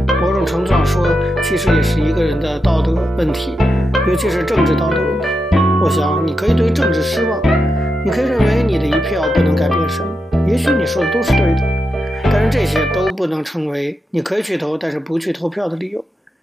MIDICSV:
0, 0, Header, 1, 5, 480
1, 0, Start_track
1, 0, Tempo, 640342
1, 534, Time_signature, 12, 3, 24, 8
1, 9822, End_track
2, 0, Start_track
2, 0, Title_t, "Electric slide guitar"
2, 0, Program_c, 0, 29
2, 68, Note_on_c, 0, 74, 100
2, 311, Note_off_c, 0, 74, 0
2, 311, Note_on_c, 0, 69, 96
2, 536, Note_off_c, 0, 69, 0
2, 549, Note_on_c, 0, 67, 75
2, 775, Note_off_c, 0, 67, 0
2, 783, Note_on_c, 0, 71, 89
2, 1012, Note_off_c, 0, 71, 0
2, 1028, Note_on_c, 0, 74, 98
2, 1255, Note_off_c, 0, 74, 0
2, 1269, Note_on_c, 0, 71, 94
2, 1729, Note_off_c, 0, 71, 0
2, 2960, Note_on_c, 0, 74, 109
2, 3200, Note_off_c, 0, 74, 0
2, 3200, Note_on_c, 0, 69, 75
2, 3423, Note_off_c, 0, 69, 0
2, 3436, Note_on_c, 0, 65, 74
2, 3661, Note_off_c, 0, 65, 0
2, 3684, Note_on_c, 0, 71, 94
2, 3905, Note_off_c, 0, 71, 0
2, 3928, Note_on_c, 0, 74, 95
2, 4147, Note_off_c, 0, 74, 0
2, 4171, Note_on_c, 0, 66, 102
2, 4622, Note_off_c, 0, 66, 0
2, 5115, Note_on_c, 0, 72, 89
2, 5341, Note_off_c, 0, 72, 0
2, 5374, Note_on_c, 0, 74, 90
2, 5591, Note_off_c, 0, 74, 0
2, 5610, Note_on_c, 0, 77, 97
2, 6083, Note_off_c, 0, 77, 0
2, 6083, Note_on_c, 0, 75, 97
2, 6295, Note_off_c, 0, 75, 0
2, 6691, Note_on_c, 0, 74, 99
2, 6909, Note_off_c, 0, 74, 0
2, 6919, Note_on_c, 0, 72, 100
2, 7259, Note_off_c, 0, 72, 0
2, 7281, Note_on_c, 0, 67, 108
2, 7504, Note_off_c, 0, 67, 0
2, 8002, Note_on_c, 0, 72, 94
2, 8224, Note_off_c, 0, 72, 0
2, 8257, Note_on_c, 0, 74, 89
2, 8472, Note_off_c, 0, 74, 0
2, 8491, Note_on_c, 0, 79, 102
2, 9524, Note_off_c, 0, 79, 0
2, 9563, Note_on_c, 0, 74, 91
2, 9783, Note_off_c, 0, 74, 0
2, 9797, Note_on_c, 0, 74, 86
2, 9822, Note_off_c, 0, 74, 0
2, 9822, End_track
3, 0, Start_track
3, 0, Title_t, "Upright piano"
3, 0, Program_c, 1, 0
3, 58, Note_on_c, 1, 70, 48
3, 60, Note_on_c, 1, 64, 50
3, 60, Note_on_c, 1, 67, 46
3, 72, Note_on_c, 1, 74, 55
3, 236, Note_off_c, 1, 70, 0
3, 237, Note_off_c, 1, 64, 0
3, 237, Note_off_c, 1, 67, 0
3, 243, Note_off_c, 1, 74, 0
3, 302, Note_on_c, 1, 64, 60
3, 303, Note_on_c, 1, 67, 46
3, 309, Note_on_c, 1, 70, 50
3, 312, Note_on_c, 1, 74, 64
3, 478, Note_off_c, 1, 64, 0
3, 479, Note_off_c, 1, 67, 0
3, 482, Note_off_c, 1, 70, 0
3, 483, Note_off_c, 1, 74, 0
3, 532, Note_on_c, 1, 71, 59
3, 535, Note_on_c, 1, 65, 58
3, 538, Note_on_c, 1, 69, 62
3, 540, Note_on_c, 1, 74, 72
3, 714, Note_off_c, 1, 71, 0
3, 715, Note_off_c, 1, 65, 0
3, 716, Note_off_c, 1, 69, 0
3, 717, Note_off_c, 1, 74, 0
3, 777, Note_on_c, 1, 65, 59
3, 782, Note_on_c, 1, 69, 54
3, 782, Note_on_c, 1, 74, 72
3, 783, Note_on_c, 1, 71, 62
3, 956, Note_off_c, 1, 65, 0
3, 959, Note_off_c, 1, 69, 0
3, 959, Note_off_c, 1, 71, 0
3, 959, Note_off_c, 1, 74, 0
3, 1013, Note_on_c, 1, 65, 48
3, 1017, Note_on_c, 1, 69, 50
3, 1021, Note_on_c, 1, 74, 60
3, 1022, Note_on_c, 1, 71, 46
3, 1194, Note_off_c, 1, 65, 0
3, 1196, Note_off_c, 1, 69, 0
3, 1199, Note_off_c, 1, 71, 0
3, 1199, Note_off_c, 1, 74, 0
3, 1252, Note_on_c, 1, 65, 57
3, 1255, Note_on_c, 1, 69, 51
3, 1261, Note_on_c, 1, 71, 53
3, 1263, Note_on_c, 1, 74, 59
3, 1434, Note_off_c, 1, 65, 0
3, 1436, Note_off_c, 1, 69, 0
3, 1438, Note_off_c, 1, 71, 0
3, 1440, Note_off_c, 1, 74, 0
3, 1494, Note_on_c, 1, 65, 53
3, 1497, Note_on_c, 1, 69, 55
3, 1505, Note_on_c, 1, 71, 53
3, 1509, Note_on_c, 1, 74, 61
3, 1676, Note_off_c, 1, 65, 0
3, 1677, Note_off_c, 1, 69, 0
3, 1681, Note_off_c, 1, 71, 0
3, 1683, Note_off_c, 1, 74, 0
3, 1730, Note_on_c, 1, 65, 47
3, 1731, Note_on_c, 1, 69, 38
3, 1732, Note_on_c, 1, 71, 41
3, 1741, Note_on_c, 1, 74, 49
3, 1914, Note_off_c, 1, 65, 0
3, 1914, Note_off_c, 1, 69, 0
3, 1915, Note_off_c, 1, 71, 0
3, 1919, Note_off_c, 1, 74, 0
3, 1981, Note_on_c, 1, 65, 53
3, 1981, Note_on_c, 1, 71, 52
3, 1984, Note_on_c, 1, 69, 57
3, 1986, Note_on_c, 1, 74, 64
3, 2159, Note_off_c, 1, 65, 0
3, 2160, Note_off_c, 1, 71, 0
3, 2161, Note_off_c, 1, 69, 0
3, 2162, Note_off_c, 1, 74, 0
3, 2215, Note_on_c, 1, 69, 58
3, 2217, Note_on_c, 1, 65, 60
3, 2221, Note_on_c, 1, 71, 58
3, 2223, Note_on_c, 1, 74, 60
3, 2397, Note_off_c, 1, 69, 0
3, 2398, Note_off_c, 1, 65, 0
3, 2399, Note_off_c, 1, 71, 0
3, 2401, Note_off_c, 1, 74, 0
3, 2457, Note_on_c, 1, 65, 66
3, 2460, Note_on_c, 1, 71, 56
3, 2461, Note_on_c, 1, 69, 58
3, 2467, Note_on_c, 1, 74, 69
3, 2638, Note_off_c, 1, 65, 0
3, 2639, Note_off_c, 1, 71, 0
3, 2640, Note_off_c, 1, 69, 0
3, 2642, Note_off_c, 1, 74, 0
3, 2683, Note_on_c, 1, 65, 75
3, 2686, Note_on_c, 1, 69, 66
3, 2695, Note_on_c, 1, 71, 63
3, 2696, Note_on_c, 1, 76, 74
3, 2871, Note_off_c, 1, 65, 0
3, 2873, Note_off_c, 1, 69, 0
3, 2877, Note_off_c, 1, 71, 0
3, 2877, Note_off_c, 1, 76, 0
3, 2941, Note_on_c, 1, 69, 49
3, 2943, Note_on_c, 1, 65, 46
3, 2950, Note_on_c, 1, 71, 45
3, 2950, Note_on_c, 1, 74, 52
3, 3120, Note_off_c, 1, 69, 0
3, 3121, Note_off_c, 1, 65, 0
3, 3124, Note_off_c, 1, 74, 0
3, 3125, Note_off_c, 1, 71, 0
3, 3183, Note_on_c, 1, 69, 49
3, 3184, Note_on_c, 1, 65, 54
3, 3187, Note_on_c, 1, 71, 50
3, 3195, Note_on_c, 1, 74, 59
3, 3361, Note_off_c, 1, 69, 0
3, 3362, Note_off_c, 1, 65, 0
3, 3363, Note_off_c, 1, 71, 0
3, 3367, Note_off_c, 1, 74, 0
3, 3422, Note_on_c, 1, 66, 64
3, 3422, Note_on_c, 1, 69, 56
3, 3426, Note_on_c, 1, 72, 57
3, 3426, Note_on_c, 1, 76, 70
3, 3601, Note_off_c, 1, 66, 0
3, 3601, Note_off_c, 1, 69, 0
3, 3603, Note_off_c, 1, 72, 0
3, 3603, Note_off_c, 1, 76, 0
3, 3650, Note_on_c, 1, 69, 54
3, 3652, Note_on_c, 1, 66, 61
3, 3656, Note_on_c, 1, 72, 55
3, 3656, Note_on_c, 1, 76, 66
3, 3835, Note_off_c, 1, 69, 0
3, 3836, Note_off_c, 1, 66, 0
3, 3838, Note_off_c, 1, 72, 0
3, 3838, Note_off_c, 1, 76, 0
3, 3890, Note_on_c, 1, 66, 51
3, 3892, Note_on_c, 1, 69, 46
3, 3895, Note_on_c, 1, 72, 48
3, 3898, Note_on_c, 1, 76, 61
3, 4075, Note_off_c, 1, 66, 0
3, 4076, Note_off_c, 1, 69, 0
3, 4078, Note_off_c, 1, 72, 0
3, 4079, Note_off_c, 1, 76, 0
3, 4147, Note_on_c, 1, 66, 55
3, 4152, Note_on_c, 1, 69, 47
3, 4154, Note_on_c, 1, 72, 54
3, 4155, Note_on_c, 1, 76, 68
3, 4324, Note_off_c, 1, 66, 0
3, 4326, Note_off_c, 1, 69, 0
3, 4328, Note_off_c, 1, 72, 0
3, 4328, Note_off_c, 1, 76, 0
3, 4387, Note_on_c, 1, 66, 55
3, 4387, Note_on_c, 1, 69, 51
3, 4390, Note_on_c, 1, 76, 60
3, 4391, Note_on_c, 1, 72, 51
3, 4564, Note_off_c, 1, 66, 0
3, 4564, Note_off_c, 1, 69, 0
3, 4565, Note_off_c, 1, 76, 0
3, 4566, Note_off_c, 1, 72, 0
3, 4617, Note_on_c, 1, 72, 48
3, 4618, Note_on_c, 1, 66, 47
3, 4622, Note_on_c, 1, 69, 44
3, 4625, Note_on_c, 1, 76, 50
3, 4799, Note_off_c, 1, 66, 0
3, 4799, Note_off_c, 1, 72, 0
3, 4801, Note_off_c, 1, 69, 0
3, 4803, Note_off_c, 1, 76, 0
3, 4853, Note_on_c, 1, 66, 60
3, 4859, Note_on_c, 1, 72, 55
3, 4862, Note_on_c, 1, 69, 57
3, 4865, Note_on_c, 1, 76, 72
3, 5037, Note_off_c, 1, 66, 0
3, 5040, Note_off_c, 1, 72, 0
3, 5041, Note_off_c, 1, 69, 0
3, 5043, Note_off_c, 1, 76, 0
3, 5089, Note_on_c, 1, 66, 54
3, 5094, Note_on_c, 1, 69, 54
3, 5098, Note_on_c, 1, 72, 49
3, 5101, Note_on_c, 1, 76, 63
3, 5275, Note_off_c, 1, 66, 0
3, 5278, Note_off_c, 1, 69, 0
3, 5280, Note_off_c, 1, 72, 0
3, 5281, Note_off_c, 1, 76, 0
3, 5337, Note_on_c, 1, 66, 53
3, 5341, Note_on_c, 1, 69, 50
3, 5341, Note_on_c, 1, 72, 48
3, 5348, Note_on_c, 1, 76, 54
3, 5519, Note_off_c, 1, 66, 0
3, 5521, Note_off_c, 1, 69, 0
3, 5521, Note_off_c, 1, 72, 0
3, 5525, Note_off_c, 1, 76, 0
3, 5579, Note_on_c, 1, 66, 55
3, 5581, Note_on_c, 1, 69, 58
3, 5582, Note_on_c, 1, 76, 69
3, 5583, Note_on_c, 1, 72, 61
3, 5760, Note_off_c, 1, 66, 0
3, 5761, Note_off_c, 1, 69, 0
3, 5762, Note_off_c, 1, 76, 0
3, 5763, Note_off_c, 1, 72, 0
3, 5813, Note_on_c, 1, 69, 43
3, 5817, Note_on_c, 1, 76, 54
3, 5818, Note_on_c, 1, 66, 49
3, 5819, Note_on_c, 1, 72, 44
3, 5997, Note_off_c, 1, 69, 0
3, 5999, Note_off_c, 1, 76, 0
3, 6000, Note_off_c, 1, 66, 0
3, 6000, Note_off_c, 1, 72, 0
3, 6060, Note_on_c, 1, 69, 54
3, 6061, Note_on_c, 1, 66, 62
3, 6069, Note_on_c, 1, 76, 60
3, 6070, Note_on_c, 1, 72, 51
3, 6241, Note_off_c, 1, 66, 0
3, 6241, Note_off_c, 1, 69, 0
3, 6245, Note_off_c, 1, 76, 0
3, 6246, Note_off_c, 1, 72, 0
3, 6290, Note_on_c, 1, 67, 78
3, 6298, Note_on_c, 1, 70, 68
3, 6298, Note_on_c, 1, 74, 62
3, 6299, Note_on_c, 1, 76, 93
3, 6476, Note_off_c, 1, 67, 0
3, 6480, Note_off_c, 1, 70, 0
3, 6480, Note_off_c, 1, 74, 0
3, 6480, Note_off_c, 1, 76, 0
3, 6534, Note_on_c, 1, 67, 63
3, 6539, Note_on_c, 1, 74, 57
3, 6542, Note_on_c, 1, 70, 56
3, 6545, Note_on_c, 1, 76, 68
3, 6718, Note_off_c, 1, 67, 0
3, 6720, Note_off_c, 1, 74, 0
3, 6722, Note_off_c, 1, 70, 0
3, 6723, Note_off_c, 1, 76, 0
3, 6773, Note_on_c, 1, 67, 49
3, 6773, Note_on_c, 1, 70, 50
3, 6777, Note_on_c, 1, 74, 47
3, 6782, Note_on_c, 1, 76, 60
3, 6957, Note_off_c, 1, 67, 0
3, 6957, Note_off_c, 1, 70, 0
3, 6959, Note_off_c, 1, 74, 0
3, 6962, Note_off_c, 1, 76, 0
3, 7013, Note_on_c, 1, 67, 56
3, 7020, Note_on_c, 1, 70, 48
3, 7023, Note_on_c, 1, 74, 51
3, 7026, Note_on_c, 1, 76, 59
3, 7197, Note_off_c, 1, 67, 0
3, 7201, Note_off_c, 1, 70, 0
3, 7202, Note_off_c, 1, 74, 0
3, 7204, Note_off_c, 1, 76, 0
3, 7261, Note_on_c, 1, 70, 57
3, 7262, Note_on_c, 1, 67, 56
3, 7265, Note_on_c, 1, 74, 54
3, 7268, Note_on_c, 1, 76, 66
3, 7441, Note_off_c, 1, 67, 0
3, 7441, Note_off_c, 1, 70, 0
3, 7443, Note_off_c, 1, 74, 0
3, 7444, Note_off_c, 1, 76, 0
3, 7490, Note_on_c, 1, 67, 50
3, 7494, Note_on_c, 1, 70, 46
3, 7500, Note_on_c, 1, 74, 43
3, 7502, Note_on_c, 1, 76, 49
3, 7676, Note_off_c, 1, 67, 0
3, 7678, Note_off_c, 1, 70, 0
3, 7681, Note_off_c, 1, 74, 0
3, 7682, Note_off_c, 1, 76, 0
3, 7733, Note_on_c, 1, 67, 62
3, 7735, Note_on_c, 1, 70, 57
3, 7745, Note_on_c, 1, 74, 60
3, 7746, Note_on_c, 1, 76, 67
3, 7917, Note_off_c, 1, 67, 0
3, 7918, Note_off_c, 1, 70, 0
3, 7923, Note_off_c, 1, 74, 0
3, 7923, Note_off_c, 1, 76, 0
3, 7972, Note_on_c, 1, 67, 57
3, 7975, Note_on_c, 1, 70, 54
3, 7980, Note_on_c, 1, 74, 52
3, 7982, Note_on_c, 1, 76, 61
3, 8156, Note_off_c, 1, 67, 0
3, 8158, Note_off_c, 1, 70, 0
3, 8160, Note_off_c, 1, 74, 0
3, 8161, Note_off_c, 1, 76, 0
3, 8218, Note_on_c, 1, 67, 62
3, 8219, Note_on_c, 1, 70, 51
3, 8224, Note_on_c, 1, 74, 54
3, 8228, Note_on_c, 1, 79, 61
3, 8399, Note_off_c, 1, 67, 0
3, 8399, Note_off_c, 1, 70, 0
3, 8402, Note_off_c, 1, 74, 0
3, 8404, Note_off_c, 1, 79, 0
3, 8451, Note_on_c, 1, 67, 59
3, 8455, Note_on_c, 1, 70, 60
3, 8461, Note_on_c, 1, 74, 63
3, 8462, Note_on_c, 1, 76, 68
3, 8635, Note_off_c, 1, 67, 0
3, 8637, Note_off_c, 1, 70, 0
3, 8640, Note_off_c, 1, 74, 0
3, 8641, Note_off_c, 1, 76, 0
3, 8703, Note_on_c, 1, 67, 53
3, 8706, Note_on_c, 1, 74, 47
3, 8707, Note_on_c, 1, 70, 52
3, 8711, Note_on_c, 1, 76, 56
3, 8881, Note_off_c, 1, 67, 0
3, 8883, Note_off_c, 1, 70, 0
3, 8883, Note_off_c, 1, 74, 0
3, 8885, Note_off_c, 1, 76, 0
3, 8944, Note_on_c, 1, 67, 57
3, 8945, Note_on_c, 1, 70, 52
3, 8945, Note_on_c, 1, 74, 52
3, 8948, Note_on_c, 1, 76, 57
3, 9121, Note_off_c, 1, 67, 0
3, 9122, Note_off_c, 1, 70, 0
3, 9122, Note_off_c, 1, 74, 0
3, 9124, Note_off_c, 1, 76, 0
3, 9175, Note_on_c, 1, 69, 80
3, 9180, Note_on_c, 1, 71, 75
3, 9183, Note_on_c, 1, 77, 92
3, 9187, Note_on_c, 1, 74, 73
3, 9357, Note_off_c, 1, 69, 0
3, 9359, Note_off_c, 1, 71, 0
3, 9361, Note_off_c, 1, 77, 0
3, 9363, Note_off_c, 1, 74, 0
3, 9416, Note_on_c, 1, 69, 67
3, 9422, Note_on_c, 1, 71, 58
3, 9423, Note_on_c, 1, 74, 64
3, 9431, Note_on_c, 1, 77, 66
3, 9597, Note_off_c, 1, 69, 0
3, 9600, Note_off_c, 1, 71, 0
3, 9600, Note_off_c, 1, 74, 0
3, 9604, Note_off_c, 1, 77, 0
3, 9668, Note_on_c, 1, 69, 51
3, 9676, Note_on_c, 1, 71, 52
3, 9677, Note_on_c, 1, 77, 59
3, 9678, Note_on_c, 1, 74, 51
3, 9822, Note_off_c, 1, 69, 0
3, 9822, Note_off_c, 1, 71, 0
3, 9822, Note_off_c, 1, 74, 0
3, 9822, Note_off_c, 1, 77, 0
3, 9822, End_track
4, 0, Start_track
4, 0, Title_t, "Clean electric guitar"
4, 0, Program_c, 2, 27
4, 529, Note_on_c, 2, 55, 72
4, 536, Note_on_c, 2, 59, 90
4, 544, Note_on_c, 2, 65, 86
4, 545, Note_on_c, 2, 69, 89
4, 676, Note_off_c, 2, 55, 0
4, 680, Note_off_c, 2, 59, 0
4, 683, Note_off_c, 2, 65, 0
4, 684, Note_off_c, 2, 69, 0
4, 1253, Note_on_c, 2, 69, 62
4, 1261, Note_on_c, 2, 65, 59
4, 1266, Note_on_c, 2, 59, 58
4, 1272, Note_on_c, 2, 55, 56
4, 1398, Note_off_c, 2, 69, 0
4, 1402, Note_off_c, 2, 65, 0
4, 1405, Note_off_c, 2, 59, 0
4, 1408, Note_off_c, 2, 55, 0
4, 2700, Note_on_c, 2, 69, 71
4, 2708, Note_on_c, 2, 65, 68
4, 2712, Note_on_c, 2, 59, 65
4, 2719, Note_on_c, 2, 55, 60
4, 2843, Note_off_c, 2, 69, 0
4, 2847, Note_off_c, 2, 65, 0
4, 2850, Note_off_c, 2, 59, 0
4, 2853, Note_off_c, 2, 55, 0
4, 3422, Note_on_c, 2, 50, 78
4, 3429, Note_on_c, 2, 54, 76
4, 3432, Note_on_c, 2, 60, 80
4, 3437, Note_on_c, 2, 64, 90
4, 3565, Note_off_c, 2, 50, 0
4, 3568, Note_off_c, 2, 54, 0
4, 3570, Note_off_c, 2, 60, 0
4, 3572, Note_off_c, 2, 64, 0
4, 4141, Note_on_c, 2, 64, 63
4, 4152, Note_on_c, 2, 60, 62
4, 4156, Note_on_c, 2, 54, 64
4, 4161, Note_on_c, 2, 50, 51
4, 4285, Note_off_c, 2, 64, 0
4, 4290, Note_off_c, 2, 60, 0
4, 4292, Note_off_c, 2, 54, 0
4, 4295, Note_off_c, 2, 50, 0
4, 5578, Note_on_c, 2, 64, 70
4, 5587, Note_on_c, 2, 60, 65
4, 5593, Note_on_c, 2, 50, 56
4, 5594, Note_on_c, 2, 54, 58
4, 5724, Note_off_c, 2, 64, 0
4, 5728, Note_off_c, 2, 60, 0
4, 5731, Note_off_c, 2, 50, 0
4, 5732, Note_off_c, 2, 54, 0
4, 6300, Note_on_c, 2, 48, 91
4, 6305, Note_on_c, 2, 58, 94
4, 6308, Note_on_c, 2, 62, 95
4, 6314, Note_on_c, 2, 64, 92
4, 6445, Note_off_c, 2, 48, 0
4, 6447, Note_off_c, 2, 58, 0
4, 6449, Note_off_c, 2, 62, 0
4, 6452, Note_off_c, 2, 64, 0
4, 7011, Note_on_c, 2, 64, 66
4, 7013, Note_on_c, 2, 62, 65
4, 7019, Note_on_c, 2, 58, 64
4, 7023, Note_on_c, 2, 48, 48
4, 7160, Note_off_c, 2, 64, 0
4, 7161, Note_off_c, 2, 62, 0
4, 7164, Note_off_c, 2, 58, 0
4, 7166, Note_off_c, 2, 48, 0
4, 8454, Note_on_c, 2, 64, 65
4, 8466, Note_on_c, 2, 62, 71
4, 8470, Note_on_c, 2, 58, 65
4, 8475, Note_on_c, 2, 48, 58
4, 8601, Note_off_c, 2, 64, 0
4, 8607, Note_off_c, 2, 62, 0
4, 8609, Note_off_c, 2, 58, 0
4, 8611, Note_off_c, 2, 48, 0
4, 9177, Note_on_c, 2, 55, 91
4, 9183, Note_on_c, 2, 59, 96
4, 9193, Note_on_c, 2, 65, 93
4, 9193, Note_on_c, 2, 69, 92
4, 9322, Note_off_c, 2, 55, 0
4, 9325, Note_off_c, 2, 59, 0
4, 9330, Note_off_c, 2, 65, 0
4, 9330, Note_off_c, 2, 69, 0
4, 9822, End_track
5, 0, Start_track
5, 0, Title_t, "Fingered electric bass"
5, 0, Program_c, 3, 33
5, 0, Note_on_c, 3, 36, 99
5, 513, Note_off_c, 3, 36, 0
5, 527, Note_on_c, 3, 31, 89
5, 1230, Note_off_c, 3, 31, 0
5, 1254, Note_on_c, 3, 33, 92
5, 1954, Note_off_c, 3, 33, 0
5, 1976, Note_on_c, 3, 35, 83
5, 2676, Note_off_c, 3, 35, 0
5, 2699, Note_on_c, 3, 36, 99
5, 3398, Note_off_c, 3, 36, 0
5, 3422, Note_on_c, 3, 38, 76
5, 4120, Note_off_c, 3, 38, 0
5, 4136, Note_on_c, 3, 42, 95
5, 4837, Note_off_c, 3, 42, 0
5, 4857, Note_on_c, 3, 40, 80
5, 5558, Note_off_c, 3, 40, 0
5, 5577, Note_on_c, 3, 38, 85
5, 6278, Note_off_c, 3, 38, 0
5, 6290, Note_on_c, 3, 36, 89
5, 6994, Note_off_c, 3, 36, 0
5, 7025, Note_on_c, 3, 41, 97
5, 7721, Note_off_c, 3, 41, 0
5, 7742, Note_on_c, 3, 40, 83
5, 8439, Note_off_c, 3, 40, 0
5, 8467, Note_on_c, 3, 36, 98
5, 9161, Note_off_c, 3, 36, 0
5, 9186, Note_on_c, 3, 31, 92
5, 9822, Note_off_c, 3, 31, 0
5, 9822, End_track
0, 0, End_of_file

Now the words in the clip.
某种程度上说，其实也是一个人的道德问题，尤其是政治道德问题。我想你可以对政治失望，你可以认为你的一票不能改变什么，也许你说的都是对的，但是这些都不能成为你可以去投，但是不去投票的理由。